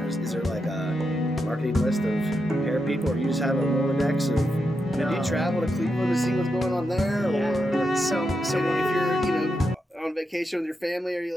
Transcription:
Already playing: ambient pad D#3 B3 F#4, cello G#3, kalimba B3 B4
0.27 cello F#3, kalimba B3
0.45 cajon bass, cajon slap
0.64 cello D#3, kalimba B3
1.01 kalimba B4
1.38 kalimba B3, cajon slap
1.75 kalimba E3 G#3, ambient pad E3 B3 G#4, cello G#3, cajon bass
2.32 cajon slap
2.50 cello C#3, kalimba E4 G#4
2.87 cello E3, kalimba G#3
3.06 cajon bass, cajon slap
3.24 cello C#3, kalimba E3
3.62 kalimba G#4
3.99 kalimba G#3, cajon slap
4.36 kalimba B2 B3, ambient pad D#3 B3 F#4, cello D#3, cajon bass
4.75 cello F#3
4.93 cajon slap
5.12 kalimba B3 B4
5.49 cello G#3, kalimba B3, cajon slap
5.68 cajon bass, cajon slap
5.86 kalimba B2, cello B3
6.24 kalimba B4
6.61 kalimba B3, cajon slap
6.80 cajon slap
6.98 kalimba C#3 G#3, ambient pad E3 C#4 G#4, cello G#3, cajon bass
7.55 cajon slap
7.72 kalimba C#4 G#4, cello F#4
8.11 kalimba G#3, cello E4
8.29 cajon bass, cajon slap
8.48 kalimba C#3, cello F#4
8.85 kalimba G#4
9.23 kalimba G#3, cajon slap
9.60 kalimba B2 B3, cello F#3, cajon bass

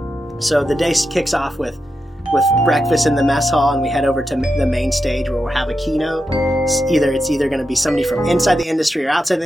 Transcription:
Already playing: grand piano A#3 C4 D4 F4 C5 D5 F5, vibraphone A#4
0.00 upright bass C2
0.29 upright bass A1
0.61 upright bass F1, grand piano D4 F4
0.65 grand piano G4
2.19 upright bass F2
2.26 vibraphone G5
2.50 upright bass A#1, grand piano A#3 C4
2.55 grand piano D4 F4, vibraphone F5
3.20 vibraphone F5
4.40 upright bass F1, vibraphone D5
5.04 grand piano C5
5.37 grand piano A#4
5.66 grand piano A4
5.95 grand piano G4, muted upright bass stroke
6.27 upright bass F1, grand piano G#3 C4
6.31 grand piano D#4 G4, vibraphone C5
7.88 vibraphone B4
8.15 upright bass E1, grand piano G#3 B3 D4 G#4

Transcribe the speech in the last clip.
So the day kicks off with with breakfast in the mess hall, and we head over to the main stage where we'll have a keynote. S- Either it's either going to be somebody from inside the industry or outside the